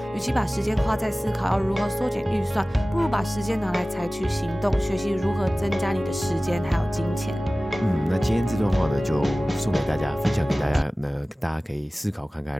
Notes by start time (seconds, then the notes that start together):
Already playing: A#1 A#2 A#3 C#4 G#4 A#4 C#5
0.03 G#3
0.28 C2 G#4, floor tom
0.53 C#4
0.77 A#2 G#4 A#4 C#5, kick, floor tom
1.02 G#3
1.27 A#1 G#4
1.52 C#4, floor tom
1.76 G#4 A#4 C#5, cross-stick
2.01 G#3
2.26 F#1 G#4
2.51 C#4
2.74 G#1 G#2 F#3 G#3 C#4 G#4, kick, floor tom
3.00 C#4
3.24 G#4
3.50 D#4
3.74 F#4 G#4 C#5, cross-stick
3.99 C#4
4.23 G#1 G#4, floor tom
4.48 D#4
4.72 G#2 F#4 G#4 C#5, kick, floor tom
4.98 C#4
5.22 F#1 G#4
5.47 D#4, floor tom
5.72 F#4 G#4 C#5, cross-stick
5.97 C#4
6.22 F#1 G#4
6.47 D#4
6.71 G#1 G#2 G#3 G#4, kick, floor tom
6.96 C#4
7.21 G#4
7.46 D#4, floor tom
7.71 F#4 G#4 C#5, cross-stick
7.96 C#4
8.22 A#1 G#4, floor tom
8.47 D#4
8.72 G#2 F#4 G#4 C#5, kick, snare
8.98 C#4
9.23 G#1 G#4, snare
9.48 D#4, snare
9.73 F#4 G#4 C#5, snare
9.99 C#4
10.25 C2 G#4, snare
10.50 D#4, snare
10.75 C#2 C#3 C#4, kick, floor tom, crash, shaker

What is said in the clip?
与其把时间花在思考要如何缩减预算，不如把时间拿来采取行动，学习如何增加你的时间还有金钱。嗯，那今天这段话呢，就送给大家，分享给大家呢，大家可以思考看看。